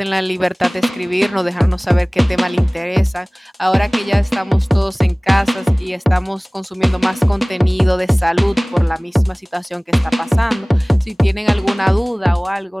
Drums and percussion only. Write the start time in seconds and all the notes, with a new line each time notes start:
0.06 closed hi-hat
0.17 closed hi-hat
0.26 closed hi-hat
0.36 closed hi-hat
0.45 closed hi-hat
0.55 closed hi-hat
0.64 finger snap, snare, open hi-hat
0.74 closed hi-hat
0.83 finger snap, snare, closed hi-hat
0.93 closed hi-hat
1.03 closed hi-hat
1.13 closed hi-hat
1.22 finger snap, snare, closed hi-hat
1.51 closed hi-hat
1.61 kick, closed hi-hat
1.71 closed hi-hat
1.80 closed hi-hat
1.90 kick, closed hi-hat
1.99 closed hi-hat
2.19 finger snap, kick, snare, closed hi-hat
2.29 closed hi-hat
2.38 finger snap, snare, closed hi-hat
2.48 closed hi-hat
2.58 kick, closed hi-hat
2.68 closed hi-hat
2.77 closed hi-hat
2.96 kick
3.06 closed hi-hat
3.16 closed hi-hat
3.26 closed hi-hat
3.35 closed hi-hat
3.45 closed hi-hat
3.54 closed hi-hat
3.74 finger snap, kick, snare, open hi-hat
3.84 closed hi-hat
3.93 finger snap, snare, closed hi-hat
4.03 closed hi-hat
4.12 kick, closed hi-hat
4.23 closed hi-hat
4.32 finger snap, snare, closed hi-hat
4.51 kick
4.61 closed hi-hat
4.70 kick, closed hi-hat
4.81 closed hi-hat
4.90 closed hi-hat
5.00 kick, closed hi-hat
5.09 closed hi-hat
5.29 finger snap, kick, snare, closed hi-hat
5.39 closed hi-hat
5.48 finger snap, snare, closed hi-hat
5.58 closed hi-hat
5.67 kick, closed hi-hat
5.78 closed hi-hat
5.87 closed hi-hat
6.06 kick
6.16 closed hi-hat
6.25 closed hi-hat
6.36 closed hi-hat
6.45 closed hi-hat
6.55 closed hi-hat
6.64 closed hi-hat
6.74 closed hi-hat
6.83 finger snap, kick, snare, open hi-hat
6.94 closed hi-hat
7.03 finger snap, snare, closed hi-hat
7.13 closed hi-hat
7.22 kick, closed hi-hat
7.32 closed hi-hat
7.41 finger snap, snare, closed hi-hat
7.61 kick
7.71 closed hi-hat
7.80 kick, closed hi-hat
7.91 closed hi-hat
8.00 closed hi-hat
8.10 kick, closed hi-hat
8.19 closed hi-hat
8.38 finger snap, kick, snare, closed hi-hat
8.48 closed hi-hat
8.57 finger snap, snare, closed hi-hat
8.68 closed hi-hat
8.77 kick, closed hi-hat
8.87 closed hi-hat
8.96 closed hi-hat
9.16 kick
9.25 closed hi-hat
9.35 closed hi-hat
9.46 closed hi-hat
9.55 closed hi-hat
9.65 closed hi-hat
9.74 closed hi-hat
9.93 finger snap, kick, snare, open hi-hat
10.03 closed hi-hat
10.12 finger snap, snare, closed hi-hat
10.23 closed hi-hat
10.32 kick, closed hi-hat
10.42 closed hi-hat
10.51 finger snap, snare, closed hi-hat
10.70 kick
10.80 closed hi-hat
10.90 kick, closed hi-hat
11.00 closed hi-hat
11.09 closed hi-hat
11.19 kick, closed hi-hat
11.28 closed hi-hat
11.48 finger snap, kick, snare, closed hi-hat
11.58 closed hi-hat
11.67 finger snap, snare, closed hi-hat
11.77 closed hi-hat
11.87 kick, closed hi-hat
11.97 closed hi-hat
12.06 closed hi-hat
12.25 kick
12.35 closed hi-hat
12.45 closed hi-hat
12.55 closed hi-hat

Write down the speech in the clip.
en la libertad de escribirnos, dejarnos saber qué tema le interesa. Ahora que ya estamos todos en casas y estamos consumiendo más contenido de salud por la misma situación que está pasando, si tienen alguna duda o algo,